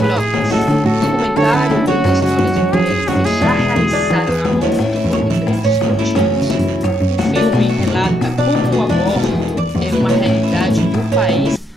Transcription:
Already playing: cuban tres C#5
0.00 cello A2, nylon-string guitar G#4, trumpet B4, long guiro
0.16 cello A2, nylon-string guitar E4, cuban tres G#4, trumpet G#4, high bongo, high conga
0.33 steel-string acoustic guitar E3 G#3 C#4 E4, high bongo, low bongo, high conga, short guiro
0.42 cello A2
0.50 steel-string acoustic guitar G#3 C#4 E4, cuban tres F#4, nylon-string guitar F#4, trumpet A4, high bongo, high conga, short guiro
0.67 steel-string acoustic guitar D3 A3 C#4 F#4, cello D3, high bongo, high conga, long guiro
0.84 cello A2, nylon-string guitar F#4, trumpet A4, high conga
1.01 cello D3, cuban tres F#4, high bongo, high conga, short guiro
1.19 high bongo, high conga, short guiro
1.35 cello D3, nylon-string guitar A4, trumpet C#5, muted steel-string acoustic guitar stroke, high bongo, high conga, long guiro
1.53 cello D3, nylon-string guitar C#4, trumpet E4, cuban tres A4, high conga
1.70 steel-string acoustic guitar D3 A3 C#4 F#4, high bongo, low bongo, high conga, short guiro
1.79 cello D3
1.87 steel-string acoustic guitar A3 C#4 F#4, nylon-string guitar C#4, trumpet F#4, cuban tres C#5, high bongo, high conga, short guiro
2.04 cello F#2, steel-string acoustic guitar F#3 G#3 C#4 G#4, high bongo, high conga, long guiro
2.21 cello C#3, nylon-string guitar C#4, trumpet F#4, cuban tres F#4, high conga
2.38 cello F#2, high bongo, high conga, short guiro
2.56 cuban tres C#5, high bongo, high conga, low conga, short guiro
2.73 cello F#3, nylon-string guitar C#4, trumpet G#4, muted steel-string acoustic guitar stroke, high bongo, high conga, low conga, long guiro
2.90 cello F#2, cuban tres G#4, high bongo, high conga
3.06 steel-string acoustic guitar F#3 G#3 C#4 G#4, nylon-string guitar C#4, trumpet F#4, high bongo, low bongo, high conga, short guiro
3.16 cello F#2
3.24 steel-string acoustic guitar G#3 C#4 G#4, nylon-string guitar E4, cuban tres G#4, trumpet G#4, high bongo, high conga, short guiro
3.40 cello E2, steel-string acoustic guitar B2 D3 G#3 B3 E4, cuban tres D4, high bongo, long guiro
3.58 cello B2, high conga
3.75 cello E2, cuban tres G#4, high bongo, high conga, short guiro
3.93 cuban tres D4, high bongo, high conga, short guiro
4.10 cello E3, muted steel-string acoustic guitar stroke, high bongo, high conga, long guiro
4.27 cello E2, cuban tres B4, high conga
4.44 steel-string acoustic guitar D3 G#3 B3 E4, high bongo, low bongo, high conga, short guiro
4.53 cello E2
4.61 steel-string acoustic guitar D3 G#3 B3 E4, cuban tres C#5, high bongo, high conga, short guiro
4.78 cello A2, steel-string acoustic guitar E3 A3 C#4 E4, high bongo, high conga, long guiro
4.96 cuban tres E4, high conga
5.04 cello E2
5.13 cuban tres C#5, high bongo, high conga, short guiro
5.21 cello A2
5.30 cuban tres E4, high bongo, high conga, low conga, short guiro
5.47 cello A2, muted steel-string acoustic guitar stroke, high bongo, high conga, long guiro
5.64 cello A2, cuban tres C#4, high bongo, high conga
5.81 steel-string acoustic guitar E3 A3 C#4 E4, high bongo, low bongo, high conga, short guiro
5.90 cello G#2
5.98 steel-string acoustic guitar A3 C#4 E4, cuban tres E4, high bongo, high conga, short guiro
6.15 cello F#2, steel-string acoustic guitar C#3 E3 A3 C#4 F#4, cuban tres C#4, high bongo, high conga, long guiro
6.33 high conga
6.41 cello C#3
6.50 cuban tres E4, high bongo, high conga, short guiro
6.58 cello F#2
6.67 high bongo, high conga, short guiro
6.84 cello F#2, cuban tres C#5, muted steel-string acoustic guitar stroke, high bongo, high conga, long guiro
7.01 cello F#2, high conga
7.18 steel-string acoustic guitar E3 A3 C#4 F#4, cuban tres F#4, high bongo, low bongo, high conga, short guiro
7.27 cello C#3
7.35 steel-string acoustic guitar E3 A3 C#4 F#4, cuban tres D4, high bongo, high conga, short guiro
7.52 steel-string acoustic guitar B2 D3 A3 B3 F#4, cello B2, high bongo, high conga, long guiro
7.69 cuban tres F#4, high conga
7.78 cello F#2
7.87 cuban tres D5, high bongo, high conga, short guiro
7.95 cello B2
8.04 cuban tres F#4, high bongo, high conga, low conga, short guiro
8.21 cello B2, muted steel-string acoustic guitar stroke, high bongo, high conga, long guiro
8.38 cello B2, cuban tres D4, high bongo, high conga
8.55 steel-string acoustic guitar D3 A3 B3 F#4, high bongo, low bongo, high conga, short guiro
8.64 cello B2
8.72 steel-string acoustic guitar D3 A3 B3 F#4, cuban tres G#4, high bongo, high conga, short guiro
8.89 cello E2, steel-string acoustic guitar B2 D3 G#3 B3 E4, cuban tres D4, high bongo, high conga, long guiro
9.06 high bongo, high conga
9.15 cello B2
9.23 cuban tres G#4, high bongo, high conga, short guiro
9.32 cello E2
9.40 high bongo, high conga, short guiro
9.57 cello E2, cuban tres D5, muted steel-string acoustic guitar stroke, high conga, long guiro
9.75 cello E2, low bongo, high conga
9.91 steel-string acoustic guitar D3 G#3 B3 E4, cuban tres B4, high conga, short guiro
10.01 cello B2
10.09 steel-string acoustic guitar D3 G#3 B3 E4, cuban tres C#4, low bongo, high conga, short guiro
10.25 cello A2, steel-string acoustic guitar E3 A3 C#4 E4, high bongo, high conga, long guiro
10.43 cuban tres E4, high conga
10.52 cello E2
10.60 cuban tres C#5, high bongo, high conga, short guiro
10.68 cello A2
10.77 cuban tres E4, high bongo, high conga, low conga, short guiro
10.94 cello A2, muted steel-string acoustic guitar stroke, high bongo, high conga, long guiro
11.11 cello A2, cuban tres C#4, high bongo, high conga
11.28 steel-string acoustic guitar E3 A3 C#4 E4, high bongo, low bongo, high conga, short guiro
11.37 cello C#3
11.45 steel-string acoustic guitar A3 C#4 E4, cuban tres E4, high bongo, high conga, short guiro

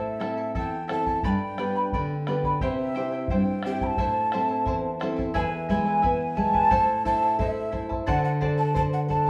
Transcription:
Already playing: nylon-string guitar A2, charango E4 A4 C5 E5 A5, quena E5
0.20 nylon-string guitar C4 E4 A4, charango E4 A4 E5 A5, bombo rim
0.37 charango E4 A4 A5
0.55 nylon-string guitar E2, charango E4 A4 E5 A5, quena G5, bombo low
0.88 nylon-string guitar C4 E4 A4, charango E4 A4 E5 A5, bombo rim
0.92 quena A5
1.06 charango E4 A4 A5, bombo low
1.23 nylon-string guitar G2, charango G4 B4 D5 G5 B5, quena G#5, bombo low
1.29 quena G5
1.58 nylon-string guitar B3 D4 G4, charango B4 D5 G5 B5, bombo rim
1.76 charango B4 D5 B5
1.92 nylon-string guitar D3, charango B4 D5 G5 B5, bombo low
2.27 nylon-string guitar B3 D4 G4, charango B4 D5 G5 B5, bombo rim
2.43 charango B4 D5 B5, bombo low
2.60 nylon-string guitar C3, charango E4 G4 C5 E5 G5, quena E5, bombo low
2.95 nylon-string guitar C4 E4 G4, charango E4 C5 E5 G5
3.12 charango E4 C5 G5
3.28 charango E4 C5 E5 G5, quena G5, bombo low
3.32 nylon-string guitar G2
3.63 nylon-string guitar C4 E4, charango E4 C5 E5 G5, quena G5, bombo rim
3.67 nylon-string guitar G4
3.81 charango E4 C5 G5, quena B5, bombo low
3.86 quena A5
3.97 nylon-string guitar A2, charango E4 A4 C5 E5 A5, bombo low
4.32 nylon-string guitar C4 E4 A4, charango E4 C5 E5 A5, bombo rim
4.48 charango E4 C5 A5
4.65 nylon-string guitar E2, charango E4 C5 E5 A5, bombo low
4.99 nylon-string guitar C4 E4 A4, charango E4 C5 E5 A5, bombo rim
5.16 charango E4 C5 A5, bombo low
5.34 nylon-string guitar E2, charango E4 G#4 B4 E5 G#5, quena A5, bombo low
5.41 quena G#5
5.69 nylon-string guitar G#3, charango E4 B4 E5 G#5, quena G#5, bombo low
5.86 charango E4 B4 G#5
6.02 nylon-string guitar B3, charango E4 B4 E5 G#5, bombo low
6.35 nylon-string guitar G#3, charango E4 B4 E5 G#5, quena A5, bombo low
6.54 charango E4 B4 G#5, bombo low
6.71 nylon-string guitar A2, charango E4 A4 C5 E5 A5, bombo low
7.05 nylon-string guitar E4, charango E4 C5 E5 A5, quena A5, bombo low
7.22 charango E4 C5 A5
7.39 charango E4 C5 E5 A5, nylon-string guitar A4, quena E5, bombo low
7.72 charango E4 C5 E5 A5, nylon-string guitar E4, bombo low
7.89 charango E4 C5 A5, bombo low
8.06 nylon-string guitar D3, charango F#4 A4 C5 D5 A5, quena F#5, bombo low
8.24 quena F#5
8.41 charango F#4 C5 D5 A5, nylon-string guitar A4, bombo low
8.58 charango F#4 D5 A5, quena A5
8.74 charango F#4 C5 D5 A5, nylon-string guitar C5, quena A5, bombo low
8.93 quena F#5
9.08 charango F#4 C5 D5 A5, nylon-string guitar A4, quena A5, bombo low
9.26 charango A5

